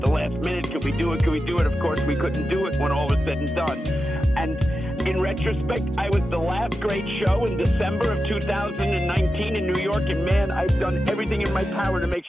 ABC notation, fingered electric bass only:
X:1
M:4/4
L:1/16
Q:1/4=79
K:Bbm
V:1 name="Fingered electric bass" clef=bass
B,,,4 A,,,2 B,,,2 F,,2 D,,4 D,,2 | E,,4 D,,2 C,,2 B,,,2 D,,2 D,,2 C,,2 | B,,,4 A,,,2 B,,,2 F,,2 D,,4 D,,2 | E,,4 D,,2 C,,2 B,,, D,, z D,, C,, z B,,, C,, |]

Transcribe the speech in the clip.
the last minute, could we do it? Could we do it? Of course, we couldn't do it when all was said and done. And in retrospect, I was the last great show in December of 2019 in New York. And man, I've done everything in my power to make